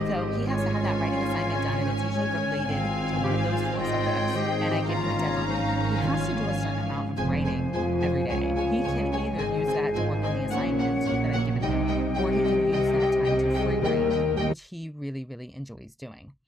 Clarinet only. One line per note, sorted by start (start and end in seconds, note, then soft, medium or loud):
0.00 0.46 G4 medium
0.47 2.36 F4 medium
2.69 3.20 C4 medium
3.24 3.36 G4 medium
3.52 3.64 F4 medium
3.79 4.38 F4 medium
4.36 4.53 G4 medium
4.52 4.70 G#4 medium
4.71 4.79 G4 medium
4.87 5.43 F4 medium
5.45 6.03 D#4 medium
6.02 6.60 F4 medium
7.19 8.29 C5 soft
8.28 9.40 C#5 soft
9.42 10.53 C5 medium
10.51 11.62 C#5 medium
11.63 14.54 D#5 medium